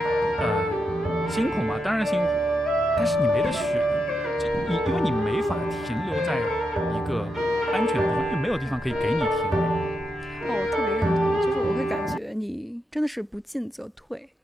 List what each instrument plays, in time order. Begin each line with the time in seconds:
Already playing: tanpura A2 D3, sarangi A#4, harmonium A#4
0.05 tanpura D2, tabla na
0.22 tabla ke
0.38 sarangi A4, tabla na, tabla ge
0.49 harmonium A#4
0.54 harmonium A4
0.60 tanpura A2
0.71 sarangi G4, tabla te
0.88 tabla ge
1.03 sarangi A4, tabla tin, tabla ge
1.16 tanpura D3
1.21 harmonium A4
1.36 tabla na
1.53 tabla ke
1.69 tanpura D3, tabla tin
2.01 sarangi D5, tabla na
2.17 harmonium D5
2.23 tanpura D2
2.33 tabla tin
2.66 sarangi E5
2.77 tanpura A2
2.97 sarangi D5, tabla tin, tabla ge
3.12 harmonium D5
3.28 tanpura D3, tabla na
3.45 sarangi C5, tabla ke
3.56 sarangi E5
3.60 sarangi D5, tabla te
3.76 harmonium D5, tabla te
3.82 tanpura D3
3.92 tabla ke
4.08 sarangi C5, tabla te
4.24 sarangi A#4, tabla te
4.36 tanpura D2, harmonium A#4, tabla te
4.55 tabla ke
4.71 sarangi A4, tabla te
4.86 tanpura A2, sarangi G4, tabla na, tabla ge
5.03 harmonium G4
5.41 tanpura D3
5.49 tabla tin, tabla ge
5.81 tabla na
5.95 tanpura D3, tabla ke
6.12 sarangi C5, tabla tin, tabla ge
6.29 sarangi A#4, harmonium C5
6.43 tanpura D2, sarangi A4, harmonium A#4, tabla na
6.60 sarangi A#4
6.76 sarangi G4, tabla na, tabla ge
6.87 harmonium G4 A4
7.00 tanpura A2
7.07 tabla ge
7.36 sarangi A#4, tabla te
7.52 tanpura D3, harmonium A#4
7.63 sarangi A4
7.68 tabla na
7.95 sarangi G4, tabla na, tabla ge
8.04 tanpura D3
8.14 harmonium G4
8.56 tanpura D2
8.91 sarangi A#4, tabla te
9.06 tanpura A2, harmonium A#4
9.21 sarangi A4, tabla na
9.36 harmonium A4
9.51 sarangi G4, tabla na, tabla ge
9.58 tanpura D3
10.08 tanpura D3
10.43 sarangi A#4, tabla te
10.58 tanpura D2, harmonium A#4
10.73 sarangi A4, tabla na
10.89 harmonium A4
11.02 tanpura A2, sarangi G4, tabla na, tabla ge
11.19 harmonium G4
11.54 tanpura D3
11.63 tabla tin, tabla ge
11.93 tabla na
12.04 tanpura D3
12.08 tabla ke